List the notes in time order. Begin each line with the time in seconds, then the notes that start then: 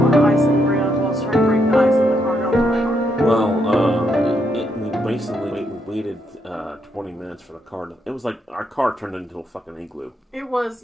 Already playing: C3 E3 A#3 C4 C5
0.13 D4 D5
1.33 A3 A4
1.73 C4 C5
2.53 A#3 A#4
3.18 A3 A4
3.73 A#2 A3 C4 D4 C5
4.08 E5
4.14 D4 D5
4.93 A#2 G#3 C#4 F4 F5
5.28 D#5
5.34 E4 E5
6.53 D4 D5
6.94 A2 G3 C4 C5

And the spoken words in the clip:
on the ice on the ground while I was trying to break the ice on the car to open my car. Well, uh, it, we basically wait, we waited uh, 20 minutes for the car. To, it was like our car turned into a fucking igloo. It was,